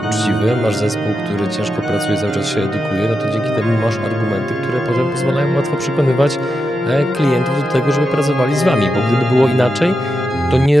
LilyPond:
<<
  \new Staff \with { instrumentName = "Pipe organ" } { \time 4/4 \key bes \minor \tempo 4 = 67 << { ges''8 f''8 ees''8 des''8 ges''8 f''8 ees''4 | des''4. c''8 bes'2 | \key f \minor c''4 des''8 ees''8 f''4. aes''8 | } \\ { ees'1 | f'1 | aes'1 | } >> }
  \new Staff \with { instrumentName = "Pipe organ" } { \clef bass \time 4/4 \key bes \minor a,8 c16 des16 ees16 f16 ges16 f16 ees8 des16 c16 ees8 des16 c16 | bes,16 aes,16 bes,16 c16 des16 ees16 f16 ges16 f16 ees16 des16 c16 des16 ees16 f16 ges16 | \key f \minor f8 ees8 des8 c8 bes,8 aes,8 c8 f,8 | }
>>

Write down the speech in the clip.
uczciwy, masz zespół, który ciężko pracuje, cały czas się edukuje, no to dzięki temu masz argumenty, które potem pozwalają łatwo przekonywać e, klientów do tego, żeby pracowali z wami, bo gdyby było inaczej, to nie